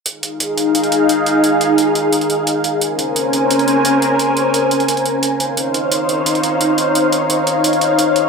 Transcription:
<<
  \new Staff \with { instrumentName = "Analog synth pad" } { \time 4/4 \key f \minor \tempo 4 = 174 << { <aes' f''>1~ | <aes' f''>1 | <des' c'' aes''>1~ | <des' c'' aes''>2.~ <des' c'' aes''>8 <ees' des'' f''>8~ |
<ees' des'' f''>1~ | <ees' des'' f''>1 | } \\ { ees'1~ | ees'1 | bes'1~ | bes'2.~ bes'8 c''8~ |
c''1~ | c''2.~ c''8 aes'8 | } >> }
  \new DrumStaff \with { instrumentName = "Drums" } \drummode { \time 4/4 hh8 hh8 hh8 hh8 hh16 hh16 hh8 hh8 hh8 | hh8 hh8 hh8 hh8 hh16 hh16 hh8 hh8 hh8 | hh8 hh8 hh8 hh8 hh16 hh16 hh8 hh8 hh8 | hh8 hh8 hh8 hh16 hh16 hh16 hh16 hh8 hh8 hh8 |
hh8 hh8 hh8 hh8 hh16 hh16 hh8 hh8 hh8 | hh8 hh8 hh8 hh8 hh16 hh16 hh8 hh8 hh8 | }
>>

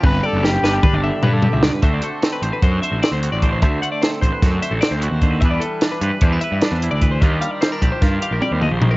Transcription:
<<
  \new Staff \with { instrumentName = "Clean electric guitar" } { \time 9/8 \key d \mixolydian \tempo 4. = 100 b'8 d''8 g'8 b'16 g'16 b'16 d''16 e''8 b'16 a'8 e''16 d''16 b'16 | e''16 d''16 a'8 r16 b'16 c''16 b'16 c''8 e''8 d''16 c''8 d''8 c''16 | e''8 fis''16 d''16 c''16 a'16 c''16 b'16 a'8 e''16 a'16 d''16 c''16 e''16 c''8 b'16 | e''16 d''16 a'8 r16 b'16 c''16 b'16 c''8 e''8 d''16 c''8 d''8 c''16 |
ees''8 f''16 d''16 c''16 bes'16 d''16 c''16 bes'8 f''16 bes'16 d''16 c''16 ees''16 c''8 bes'16 | }
  \new Staff \with { instrumentName = "Trumpet" } { \time 9/8 \key d \mixolydian b'8 a'8 g'2 r4. | r1 r8 | r1 r8 | r1 r8 |
r1 r8 | }
  \new Staff \with { instrumentName = "Clean electric guitar" } { \time 9/8 \key d \mixolydian << { r8 g'4 d'8 d'4 d'8 g'4 | <a c' fis' c''>4 c'8 c''8 fis'8 c''8 c'8 fis'8 c''8 | c''4 c'8 c''8 fis'8 c''8 c'8 fis'8 c''8 | <g d' e' b'>4 d'8 b'8 d'16 e'16 b'8 d'8 e'8 b'8 |
<g d' f' g'>4 c'16 d'16 g'8 f'8 g'2 | } \\ { g,4 g4. d4. g,8 | d8 a2.~ a8 d8 | d8 a2.~ a8 d8 | e8 g2.~ g8 e8 |
ees8 g2~ g8 g8 f8 ees8 | } >> }
  \new Staff \with { instrumentName = "Picked electric bass" } { \clef bass \time 9/8 \key d \mixolydian g,,8 r16 fis,,8. g,,8 r16 g,,8 r16 g,8. cis,8 r16 | d,8 r4 a,,16 r16 fis,8 r16 a,,16 r16 d,8 a,,8. | d,8 r4 a,,16 r16 fis,8 r16 a,,16 r16 d,8 ees,8. | e,8 r4 g,16 r16 e,8 r16 g,16 r16 e,8 d,8. |
ees,8 r4 bes,,16 r16 g,8 r16 bes,,16 r16 ees,8 bes,,8. | }
  \new DrumStaff \with { instrumentName = "Drums" } \drummode { \time 9/8 <bd tommh>4 sn8 sn8 <bd toml>4 tomfh8 tomfh8 sn8 | <hh bd>8 hh8 <hh sn>8 hh8 <hh bd>8 hh8 <hh sn>8 hh8 <hh bd>8 | <hh bd>8 hh8 <hh sn>8 <hh bd>8 <hh bd sn>8 hh8 <hh sn>8 hh8 <hh bd>8 | <hh bd>8 hh8 <hh sn>8 hh8 <hh bd>8 hh8 <hh sn>8 hh8 <hh bd>8 |
<hh bd>8 hh8 <hh sn>8 <hh bd>8 <hh bd sn>8 hh8 tommh8 toml8 tomfh8 | }
>>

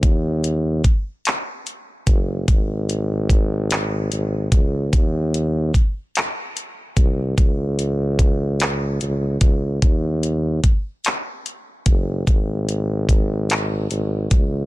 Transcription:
<<
  \new Staff \with { instrumentName = "Tuba" } { \clef bass \time 6/8 \key ees \dorian \tempo 4. = 49 ees,4 ges,,8 r4 ges,,8 | aes,,2 aes,,8 des,8 | ees,4 c,8 r4 c,8 | des,2 des,8 des,8 |
ees,4 ges,,8 r4 ges,,8 | aes,,2 aes,,8 des,8 | }
  \new DrumStaff \with { instrumentName = "Drums" } \drummode { \time 6/8 <hh bd>8 hh8 <hh bd>8 <hc hh>8 hh8 <hh bd>8 | <hh bd>8 hh8 <hh bd>8 <hc hh>8 hh8 <hh bd>8 | <hh bd>8 hh8 <hh bd>8 <hc hh>8 hh8 <hh bd>8 | <hh bd>8 hh8 <hh bd>8 <hc hh>8 hh8 <hh bd>8 |
<hh bd>8 hh8 <hh bd>8 <hc hh>8 hh8 <hh bd>8 | <hh bd>8 hh8 <hh bd>8 <hc hh>8 hh8 <hh bd>8 | }
>>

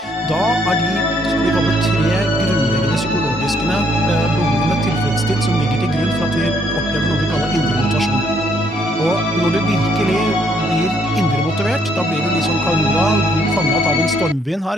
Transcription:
<<
  \new Staff \with { instrumentName = "Violin section" } { \time 3/4 \key a \major \tempo 4 = 63 a'''4. gis'''16 e'''16 fis'''4 | e'''4. d'''8 fis'''8 d'''8 | gis'''4. fis'''8 e'''4 | d'''4. cis'''8 e'''8 cis'''8 |
e'''2 cis''''4 | }
  \new Staff \with { instrumentName = "Violin section" } { \time 3/4 \key a \major fis''4 e''4 d''8 cis''8 | a''8 gis''4. fis''4 | e''8 d''8 e''8 fis''8 gis''8 e''8 | fis''8 e''8 fis''2 |
e''8 fis''8 gis''4 fis''8 e''8 | }
  \new Staff \with { instrumentName = "Viola section" } { \time 3/4 \key a \major << { e'2. | d'2. | e'2.~ | e'2. |
e'2. | } \\ { cis'2. | b2.~ | b2. | cis'2. |
e16 gis16 b16 d'16 b16 gis16 e16 gis16 b16 d'16 b16 gis16 | } >> }
  \new Staff \with { instrumentName = "Cello section" } { \clef bass \time 3/4 \key a \major a,2.~ | a,2. | gis,2. | a,2. |
gis,2. | }
  \new Staff \with { instrumentName = "Double bass section" } { \clef bass \time 3/4 \key a \major a,,2.~ | a,,2. | gis,,2. | a,,2. |
gis,,2. | }
>>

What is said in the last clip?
da er de skal vi kalle det, tre grunnleggende psykologiske eh, behovene tilfredsstilt som ligger til grunn for at vi opplever noe vi kaller indre motivasjon motivasjon. Og når du virkelig blir indre motivert, da blir du litt sånn Carola, fanget av en stormvind her.